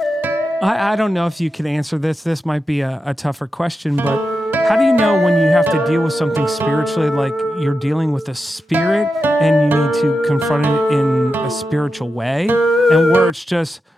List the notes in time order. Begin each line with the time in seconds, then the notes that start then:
Already playing: A#3 D4 E4
0.03 D5
0.24 E4 D5
0.46 E5
3.98 A#3
4.06 A3 A4
4.53 E4 E5
4.98 D4 E5
5.05 D5
5.66 A3 D5
5.72 A#4
5.82 A#3
6.36 A3 A#4
6.41 A4
6.60 A3 A4
8.74 E4 F5
8.79 E5
9.14 E5
9.22 D4 D5
9.71 A#3 A#4
10.42 A#3
10.64 A3 A4
11.34 A3
12.47 A#3 A#4
13.14 A#3